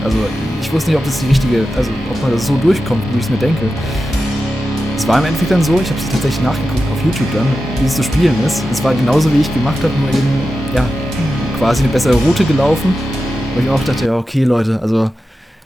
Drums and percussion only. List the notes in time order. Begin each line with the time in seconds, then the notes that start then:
0.11 kick, open hi-hat
1.12 open hi-hat
1.76 kick
2.14 snare
2.77 mid tom
2.95 mid tom
3.13 mid tom
3.77 floor tom
3.95 kick
4.13 kick, crash
4.77 ride
4.97 snare
5.13 ride
5.77 ride
6.13 snare, ride
6.77 kick, ride
7.13 ride
7.77 kick, ride
8.12 kick, ride
8.77 ride
8.96 snare
9.12 ride
9.76 ride
10.12 snare, ride
10.76 kick, ride
11.12 ride
11.76 kick, ride
12.12 kick, crash
12.77 ride
12.96 snare
13.13 ride
13.77 ride